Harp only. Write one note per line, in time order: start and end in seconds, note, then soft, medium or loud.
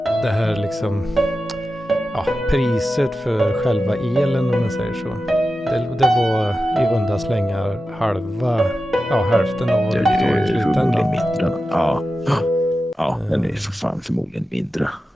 0.00 0.12 E3 medium
0.00 1.15 C#4 soft
0.00 0.50 D#4 soft
0.00 1.60 E4 medium
0.00 0.41 D#5 soft
0.00 1.33 F#5 medium
0.08 2.30 A2 medium
0.43 2.30 E3 medium
0.80 1.89 A3 soft
1.17 4.07 C#4 medium
1.89 2.70 A3 soft
2.26 3.38 B2 medium
2.64 3.44 G#3 medium
3.02 5.29 G#4 soft
3.39 4.58 B2 medium
3.78 4.58 F#3 soft
4.16 4.92 B3 soft
4.55 6.81 E3 medium
4.93 8.03 B3 soft
5.31 6.40 E4 soft
5.67 6.84 G#4 medium
6.41 7.86 E4 medium
6.78 9.01 A2 medium
7.15 9.01 E3 soft
7.51 8.61 C#4 soft
7.87 9.77 E4 medium
8.61 11.51 C#4 soft
8.97 11.23 B2 medium
9.33 11.23 F#3 medium
9.71 10.80 D#4 soft
10.07 12.51 F#4 soft
10.81 11.23 D#4 soft
11.17 12.93 E3 medium
11.55 12.93 B3 medium
11.94 12.93 G#4 soft
12.32 12.93 B4 medium